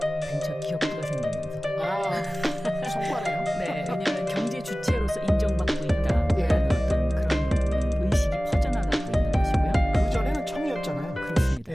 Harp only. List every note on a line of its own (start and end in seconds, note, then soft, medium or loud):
0.00 0.37 C5 loud
0.00 0.28 D#5 loud
0.00 1.27 F5 medium
0.22 0.48 D5 medium
0.42 1.09 D#5 medium
0.82 2.80 C5 loud
1.03 1.29 D5 medium
1.23 1.70 D#5 medium
1.64 2.71 D5 loud
1.83 2.04 F5 medium
2.04 3.25 F5 medium
2.65 3.46 D#5 medium
2.85 4.40 G5 medium
3.26 3.66 F5 loud
3.46 4.13 D#5 medium
3.66 5.33 F5 medium
4.07 5.14 D5 medium
4.27 4.73 C5 medium
4.67 4.94 B4 medium
4.88 6.86 C5 loud
5.08 5.28 D#5 medium
5.28 5.95 D#5 medium
5.89 6.56 D5 medium
6.10 7.76 F5 medium
6.50 6.76 D#5 loud
6.71 6.97 D5 medium
6.91 7.57 D#5 medium
7.31 9.29 C5 loud
7.51 7.78 D5 medium
7.72 8.19 D#5 medium
8.13 9.20 D5 loud
8.32 8.53 F5 medium
8.53 9.74 F5 medium
9.14 9.95 D#5 medium
9.34 10.89 G5 medium
9.74 10.14 F5 loud
9.95 10.61 D#5 medium
10.15 11.58 F5 medium
10.55 11.58 D5 medium
10.75 11.22 C5 medium
11.16 11.42 B4 medium
11.36 11.58 C5 loud